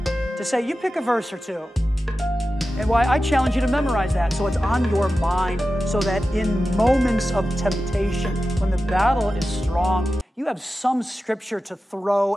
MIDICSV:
0, 0, Header, 1, 6, 480
1, 0, Start_track
1, 0, Key_signature, -4, "major"
1, 0, Tempo, 425532
1, 65, Time_signature, 4, 2, 24, 8
1, 11517, End_track
2, 0, Start_track
2, 0, Title_t, "Felt piano"
2, 0, Program_c, 0, 0
2, 65, Note_on_c, 0, 72, 97
2, 1940, Note_off_c, 0, 72, 0
2, 2475, Note_on_c, 0, 77, 79
2, 2922, Note_off_c, 0, 77, 0
2, 3909, Note_on_c, 0, 75, 117
2, 5782, Note_off_c, 0, 75, 0
2, 6306, Note_on_c, 0, 74, 80
2, 6757, Note_off_c, 0, 74, 0
2, 7743, Note_on_c, 0, 72, 101
2, 9619, Note_off_c, 0, 72, 0
2, 10153, Note_on_c, 0, 77, 80
2, 10601, Note_off_c, 0, 77, 0
2, 11517, End_track
3, 0, Start_track
3, 0, Title_t, "Synth texture"
3, 0, Program_c, 1, 99
3, 0, Note_on_c, 1, 56, 78
3, 0, Note_on_c, 1, 65, 69
3, 0, Note_on_c, 1, 72, 85
3, 1941, Note_off_c, 1, 72, 0
3, 1948, Note_off_c, 1, 56, 0
3, 1948, Note_off_c, 1, 65, 0
3, 1984, Note_on_c, 1, 56, 77
3, 1984, Note_on_c, 1, 67, 71
3, 1985, Note_on_c, 1, 72, 85
3, 5787, Note_off_c, 1, 67, 0
3, 5826, Note_on_c, 1, 65, 70
3, 9628, Note_off_c, 1, 65, 0
3, 9663, Note_on_c, 1, 67, 69
3, 11517, Note_off_c, 1, 56, 0
3, 11517, Note_off_c, 1, 67, 0
3, 11517, Note_off_c, 1, 72, 0
3, 11517, End_track
4, 0, Start_track
4, 0, Title_t, "Ambient pad"
4, 0, Program_c, 2, 92
4, 1983, Note_on_c, 2, 48, 86
4, 1983, Note_on_c, 2, 56, 77
4, 1983, Note_on_c, 2, 63, 96
4, 1984, Note_on_c, 2, 67, 78
4, 5786, Note_off_c, 2, 48, 0
4, 5786, Note_off_c, 2, 63, 0
4, 5787, Note_off_c, 2, 67, 0
4, 5827, Note_on_c, 2, 48, 86
4, 5827, Note_on_c, 2, 53, 80
4, 5827, Note_on_c, 2, 65, 97
4, 9628, Note_off_c, 2, 48, 0
4, 9628, Note_off_c, 2, 53, 0
4, 9628, Note_off_c, 2, 65, 0
4, 9663, Note_on_c, 2, 63, 100
4, 9663, Note_on_c, 2, 67, 76
4, 9664, Note_on_c, 2, 48, 88
4, 11517, Note_off_c, 2, 48, 0
4, 11517, Note_off_c, 2, 56, 0
4, 11517, Note_off_c, 2, 63, 0
4, 11517, Note_off_c, 2, 67, 0
4, 11517, End_track
5, 0, Start_track
5, 0, Title_t, "808-style bass"
5, 0, Program_c, 3, 38
5, 1986, Note_on_c, 3, 32, 118
5, 3140, Note_off_c, 3, 32, 0
5, 3185, Note_on_c, 3, 36, 105
5, 3877, Note_off_c, 3, 36, 0
5, 3905, Note_on_c, 3, 32, 116
5, 4597, Note_off_c, 3, 32, 0
5, 4626, Note_on_c, 3, 32, 109
5, 5087, Note_off_c, 3, 32, 0
5, 5105, Note_on_c, 3, 39, 105
5, 5796, Note_off_c, 3, 39, 0
5, 5826, Note_on_c, 3, 29, 112
5, 6981, Note_off_c, 3, 29, 0
5, 7025, Note_on_c, 3, 29, 110
5, 7717, Note_off_c, 3, 29, 0
5, 7746, Note_on_c, 3, 29, 110
5, 8901, Note_off_c, 3, 29, 0
5, 8944, Note_on_c, 3, 29, 110
5, 9636, Note_off_c, 3, 29, 0
5, 9665, Note_on_c, 3, 32, 119
5, 10820, Note_off_c, 3, 32, 0
5, 10864, Note_on_c, 3, 36, 104
5, 11517, Note_off_c, 3, 36, 0
5, 11517, End_track
6, 0, Start_track
6, 0, Title_t, "Drums"
6, 66, Note_on_c, 9, 36, 108
6, 66, Note_on_c, 9, 38, 92
6, 179, Note_off_c, 9, 36, 0
6, 179, Note_off_c, 9, 38, 0
6, 1986, Note_on_c, 9, 36, 115
6, 1986, Note_on_c, 9, 42, 80
6, 2099, Note_off_c, 9, 36, 0
6, 2099, Note_off_c, 9, 42, 0
6, 2227, Note_on_c, 9, 42, 69
6, 2340, Note_off_c, 9, 42, 0
6, 2343, Note_on_c, 9, 37, 94
6, 2456, Note_off_c, 9, 37, 0
6, 2467, Note_on_c, 9, 42, 82
6, 2580, Note_off_c, 9, 42, 0
6, 2708, Note_on_c, 9, 42, 65
6, 2821, Note_off_c, 9, 42, 0
6, 2943, Note_on_c, 9, 38, 117
6, 2947, Note_on_c, 9, 42, 78
6, 3056, Note_off_c, 9, 38, 0
6, 3060, Note_off_c, 9, 42, 0
6, 3185, Note_on_c, 9, 36, 91
6, 3185, Note_on_c, 9, 42, 77
6, 3298, Note_off_c, 9, 36, 0
6, 3298, Note_off_c, 9, 42, 0
6, 3427, Note_on_c, 9, 42, 73
6, 3540, Note_off_c, 9, 42, 0
6, 3666, Note_on_c, 9, 42, 61
6, 3746, Note_off_c, 9, 42, 0
6, 3746, Note_on_c, 9, 42, 61
6, 3825, Note_off_c, 9, 42, 0
6, 3825, Note_on_c, 9, 42, 60
6, 3905, Note_off_c, 9, 42, 0
6, 3905, Note_on_c, 9, 36, 119
6, 3905, Note_on_c, 9, 42, 62
6, 3985, Note_off_c, 9, 42, 0
6, 3985, Note_on_c, 9, 42, 62
6, 4018, Note_off_c, 9, 36, 0
6, 4066, Note_off_c, 9, 42, 0
6, 4066, Note_on_c, 9, 42, 66
6, 4146, Note_off_c, 9, 42, 0
6, 4146, Note_on_c, 9, 42, 76
6, 4259, Note_off_c, 9, 42, 0
6, 4262, Note_on_c, 9, 37, 89
6, 4375, Note_off_c, 9, 37, 0
6, 4386, Note_on_c, 9, 42, 78
6, 4499, Note_off_c, 9, 42, 0
6, 4625, Note_on_c, 9, 36, 103
6, 4627, Note_on_c, 9, 42, 66
6, 4738, Note_off_c, 9, 36, 0
6, 4740, Note_off_c, 9, 42, 0
6, 4863, Note_on_c, 9, 38, 123
6, 4866, Note_on_c, 9, 42, 76
6, 4975, Note_off_c, 9, 38, 0
6, 4979, Note_off_c, 9, 42, 0
6, 5105, Note_on_c, 9, 36, 89
6, 5105, Note_on_c, 9, 42, 73
6, 5217, Note_off_c, 9, 42, 0
6, 5218, Note_off_c, 9, 36, 0
6, 5225, Note_on_c, 9, 37, 94
6, 5338, Note_off_c, 9, 37, 0
6, 5346, Note_on_c, 9, 42, 74
6, 5459, Note_off_c, 9, 42, 0
6, 5463, Note_on_c, 9, 37, 96
6, 5575, Note_off_c, 9, 37, 0
6, 5586, Note_on_c, 9, 42, 61
6, 5666, Note_off_c, 9, 42, 0
6, 5666, Note_on_c, 9, 42, 61
6, 5746, Note_off_c, 9, 42, 0
6, 5746, Note_on_c, 9, 42, 59
6, 5826, Note_off_c, 9, 42, 0
6, 5826, Note_on_c, 9, 36, 118
6, 5826, Note_on_c, 9, 42, 61
6, 5907, Note_off_c, 9, 42, 0
6, 5907, Note_on_c, 9, 42, 62
6, 5939, Note_off_c, 9, 36, 0
6, 5987, Note_off_c, 9, 42, 0
6, 5987, Note_on_c, 9, 42, 64
6, 6067, Note_off_c, 9, 42, 0
6, 6067, Note_on_c, 9, 42, 72
6, 6180, Note_off_c, 9, 42, 0
6, 6184, Note_on_c, 9, 37, 95
6, 6296, Note_off_c, 9, 37, 0
6, 6307, Note_on_c, 9, 42, 78
6, 6419, Note_off_c, 9, 42, 0
6, 6548, Note_on_c, 9, 42, 65
6, 6661, Note_off_c, 9, 42, 0
6, 6784, Note_on_c, 9, 38, 126
6, 6788, Note_on_c, 9, 42, 77
6, 6896, Note_off_c, 9, 38, 0
6, 6900, Note_off_c, 9, 42, 0
6, 7025, Note_on_c, 9, 36, 91
6, 7026, Note_on_c, 9, 42, 78
6, 7138, Note_off_c, 9, 36, 0
6, 7139, Note_off_c, 9, 42, 0
6, 7267, Note_on_c, 9, 42, 71
6, 7379, Note_off_c, 9, 42, 0
6, 7507, Note_on_c, 9, 42, 60
6, 7586, Note_off_c, 9, 42, 0
6, 7586, Note_on_c, 9, 42, 62
6, 7666, Note_off_c, 9, 42, 0
6, 7666, Note_on_c, 9, 42, 61
6, 7746, Note_off_c, 9, 42, 0
6, 7746, Note_on_c, 9, 36, 113
6, 7746, Note_on_c, 9, 42, 63
6, 7826, Note_off_c, 9, 42, 0
6, 7826, Note_on_c, 9, 42, 64
6, 7859, Note_off_c, 9, 36, 0
6, 7907, Note_off_c, 9, 42, 0
6, 7907, Note_on_c, 9, 42, 66
6, 7988, Note_off_c, 9, 42, 0
6, 7988, Note_on_c, 9, 42, 72
6, 8101, Note_off_c, 9, 42, 0
6, 8104, Note_on_c, 9, 37, 91
6, 8216, Note_off_c, 9, 37, 0
6, 8227, Note_on_c, 9, 42, 78
6, 8340, Note_off_c, 9, 42, 0
6, 8467, Note_on_c, 9, 42, 67
6, 8580, Note_off_c, 9, 42, 0
6, 8703, Note_on_c, 9, 38, 118
6, 8706, Note_on_c, 9, 42, 75
6, 8815, Note_off_c, 9, 38, 0
6, 8819, Note_off_c, 9, 42, 0
6, 8944, Note_on_c, 9, 36, 89
6, 8945, Note_on_c, 9, 42, 73
6, 9057, Note_off_c, 9, 36, 0
6, 9058, Note_off_c, 9, 42, 0
6, 9186, Note_on_c, 9, 42, 74
6, 9298, Note_off_c, 9, 42, 0
6, 9302, Note_on_c, 9, 37, 92
6, 9415, Note_off_c, 9, 37, 0
6, 9426, Note_on_c, 9, 42, 43
6, 9505, Note_off_c, 9, 42, 0
6, 9505, Note_on_c, 9, 42, 60
6, 9585, Note_off_c, 9, 42, 0
6, 9585, Note_on_c, 9, 42, 72
6, 9664, Note_off_c, 9, 42, 0
6, 9664, Note_on_c, 9, 42, 78
6, 9665, Note_on_c, 9, 36, 116
6, 9777, Note_off_c, 9, 36, 0
6, 9777, Note_off_c, 9, 42, 0
6, 9906, Note_on_c, 9, 42, 75
6, 10018, Note_off_c, 9, 42, 0
6, 10022, Note_on_c, 9, 37, 94
6, 10135, Note_off_c, 9, 37, 0
6, 10145, Note_on_c, 9, 42, 79
6, 10258, Note_off_c, 9, 42, 0
6, 10386, Note_on_c, 9, 42, 62
6, 10499, Note_off_c, 9, 42, 0
6, 10621, Note_on_c, 9, 38, 121
6, 10625, Note_on_c, 9, 42, 74
6, 10734, Note_off_c, 9, 38, 0
6, 10738, Note_off_c, 9, 42, 0
6, 10864, Note_on_c, 9, 36, 91
6, 10864, Note_on_c, 9, 42, 73
6, 10976, Note_off_c, 9, 36, 0
6, 10977, Note_off_c, 9, 42, 0
6, 11105, Note_on_c, 9, 42, 70
6, 11218, Note_off_c, 9, 42, 0
6, 11345, Note_on_c, 9, 42, 60
6, 11424, Note_off_c, 9, 42, 0
6, 11424, Note_on_c, 9, 42, 61
6, 11517, Note_off_c, 9, 42, 0
6, 11517, End_track
0, 0, End_of_file